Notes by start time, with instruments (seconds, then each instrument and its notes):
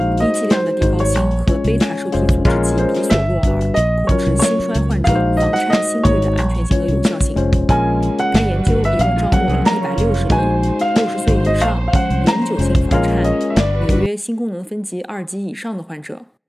Already playing: fingered electric bass A#1, tine electric piano G#3 D#4 F#4 C5, grand piano F5
0.01 closed hi-hat
0.17 grand piano D#5, closed hi-hat
0.34 snare, closed hi-hat
0.50 grand piano C5, snare, closed hi-hat
0.66 closed hi-hat
0.81 fingered electric bass G#1, tine electric piano G#3 D#4 F#4 C5, kick, closed hi-hat
0.99 grand piano C#5, closed hi-hat
1.14 fingered electric bass A#1, closed hi-hat
1.31 closed hi-hat
1.47 tine electric piano G#3 C#4 F4 C#5, muted fingered electric bass stroke, kick, closed hi-hat
1.64 fingered electric bass C2, closed hi-hat
1.80 tine electric piano G#5, snare, closed hi-hat
1.95 closed hi-hat
2.12 fingered electric bass F1, tine electric piano G#3 C#4 F4 C5 F5, closed hi-hat
2.29 kick, closed hi-hat
2.45 fingered electric bass A#1, tine electric piano G#3 C#4 F4 A#4, kick, closed hi-hat
2.78 grand piano C5, closed hi-hat
2.94 snare, closed hi-hat
3.10 fingered electric bass G1, grand piano E5, snare, closed hi-hat
3.43 fingered electric bass G1, tine electric piano G3 D4 F#4, kick, closed hi-hat
3.47 tine electric piano B4
3.61 closed hi-hat
3.74 fingered electric bass A#1, grand piano D#5, closed hi-hat
4.07 tine electric piano F#3 C#4 F4, grand piano C#5, muted fingered electric bass stroke, kick, closed hi-hat
4.12 tine electric piano A#4
4.25 fingered electric bass C2, closed hi-hat
4.39 grand piano C#5, snare, closed hi-hat
4.59 muted fingered electric bass stroke
4.74 fingered electric bass C#2, closed hi-hat
4.91 closed hi-hat
5.04 fingered electric bass A#1, tine electric piano G#3 D#4 F#4, grand piano F5, kick, closed hi-hat
5.09 tine electric piano B4
5.15 tine electric piano C5
5.37 grand piano D#5, closed hi-hat
5.53 grand piano F#5, snare, closed hi-hat
5.70 grand piano D#5, snare, closed hi-hat
6.03 fingered electric bass G#1, tine electric piano G#3 D#4 F#4 D#5, grand piano C#5, kick, closed hi-hat
6.22 closed hi-hat
6.38 fingered electric bass A#1, closed hi-hat
6.55 closed hi-hat
6.70 tine electric piano G#3 C#4 F4 C#5, muted fingered electric bass stroke, kick, closed hi-hat
6.88 fingered electric bass C2, closed hi-hat
7.04 snare, closed hi-hat
7.19 kick, closed hi-hat
7.36 fingered electric bass F1, tine electric piano G#3 C#4 F4 C5, closed hi-hat
7.53 kick, closed hi-hat
7.69 fingered electric bass A#1, string section C#3 G#3 A#3, tine electric piano G#3 C#4 F4 A#4, grand piano G#5, kick, closed hi-hat
8.03 closed hi-hat
8.19 grand piano F#5, closed hi-hat
8.34 fingered electric bass G1, string section G3 D4 F#4 B4, snare, closed hi-hat
8.66 fingered electric bass G1, tine electric piano G3 D4 F#4 B4, kick, closed hi-hat
8.84 grand piano E5, closed hi-hat
8.99 fingered electric bass A#1, string section C#3 A#3 C#4, grand piano F5, closed hi-hat
9.16 clean electric guitar G#3 F4
9.32 tine electric piano F3 F#3 C#4 G#4, clean electric guitar A#3 F#4, grand piano F#5, kick, closed hi-hat
9.40 tine electric piano A#4
9.48 fingered electric bass C2, clean electric guitar C4 G#4, closed hi-hat
9.65 clean electric guitar C#4 A#4, grand piano A#5, snare, closed hi-hat
9.81 clean electric guitar F4 C#5
9.98 fingered electric bass F1, closed hi-hat
10.14 closed hi-hat
10.30 fingered electric bass A#1, tine electric piano G#3 D#4 F#4 B4, string section G#3 C5, grand piano G#5, kick, closed hi-hat
10.38 tine electric piano C5
10.63 closed hi-hat
10.79 grand piano F5, snare, closed hi-hat
10.96 snare, closed hi-hat
11.12 closed hi-hat
11.27 fingered electric bass G#1, tine electric piano G#3 D#4 F#4 C5, kick, closed hi-hat
11.45 grand piano D#5, closed hi-hat
11.60 fingered electric bass A#1, string section F3 C#4, grand piano F5, closed hi-hat
11.88 grand piano F5
11.93 tine electric piano F3 G#3 C#4 C5, grand piano F#5, kick, closed hi-hat
12.10 fingered electric bass C2, closed hi-hat
12.26 grand piano A#5, snare, closed hi-hat
12.42 closed hi-hat
12.58 fingered electric bass F1, tine electric piano G#3 C#4 F4 C5, closed hi-hat
12.75 kick, closed hi-hat
12.90 fingered electric bass A#1, string section G#3 A#3 C#4, tine electric piano G#3 C#4 F4 A#4, grand piano F5, kick, closed hi-hat
13.08 closed hi-hat
13.24 grand piano D#5, closed hi-hat
13.41 closed hi-hat
13.50 grand piano E5
13.55 fingered electric bass G1, string section G3 D4 F#4 B4, grand piano D5, snare, closed hi-hat
13.89 fingered electric bass G1, tine electric piano G3 D4 F#4 B4, kick, closed hi-hat